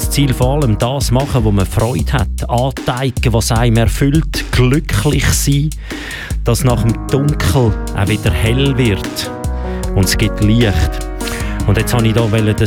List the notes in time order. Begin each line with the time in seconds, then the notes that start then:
Already playing: G#2 D#3 G#3 A#3 D#4
0.03 G#1, closed hi-hat
0.22 D#3
0.42 G#1, closed hi-hat
0.62 closed hi-hat
0.81 closed hi-hat
1.01 G#1, closed hi-hat
1.20 finger snap, snare, closed hi-hat
1.40 G#1
1.60 closed hi-hat
1.70 G#2
1.79 open hi-hat
1.99 B1, closed hi-hat
2.19 B1, closed hi-hat
2.38 closed hi-hat
2.58 closed hi-hat
2.77 finger snap, snare, closed hi-hat
2.97 closed hi-hat
3.17 B1, closed hi-hat
3.56 F#1, closed hi-hat
3.76 closed hi-hat
3.86 F#1
3.95 closed hi-hat
4.06 F1
4.15 F#1, closed hi-hat
4.34 finger snap, snare, closed hi-hat
4.54 F#1
4.74 closed hi-hat
4.93 open hi-hat
5.13 G#1, closed hi-hat
5.32 G#1, closed hi-hat
5.52 closed hi-hat
5.72 closed hi-hat
5.90 finger snap, snare, closed hi-hat
6.11 closed hi-hat
6.30 G#1, closed hi-hat
6.69 G#1 G#2, closed hi-hat
6.89 D#3, closed hi-hat
7.09 G#3, closed hi-hat
7.29 G#1, closed hi-hat
7.47 D#4, finger snap, snare, closed hi-hat
7.68 G#1 A#3
7.87 closed hi-hat
7.98 G#2
8.07 D#3, open hi-hat
8.27 B1 B2, closed hi-hat
8.46 B1 F#3, closed hi-hat
8.65 A#3, closed hi-hat
8.85 closed hi-hat
9.04 D#4, finger snap, snare, closed hi-hat
9.25 B3, closed hi-hat
9.44 B1, closed hi-hat
9.64 F#3
9.83 F#1 F#3, closed hi-hat
10.03 A#3, closed hi-hat
10.13 F#1
10.22 C#4, closed hi-hat
10.33 F1
10.42 F#1, closed hi-hat
10.61 F#4, finger snap, snare, closed hi-hat
10.81 F#1 D#4
11.01 closed hi-hat
11.21 A#3, open hi-hat
11.40 G#1 G#2, closed hi-hat
11.60 G#1 D#3, closed hi-hat
11.79 G#3, closed hi-hat
11.99 closed hi-hat
12.18 D#4, finger snap, snare, closed hi-hat
12.38 A#3, closed hi-hat
12.58 G#1, closed hi-hat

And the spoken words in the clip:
das Ziel vor allem, das machen, wo man Freude hat, anteigen, was einem erfüllt, glücklich sein, dass nach dem Dunkel auch wieder hell wird und es gibt Licht. Und jetzt wollte ich hier den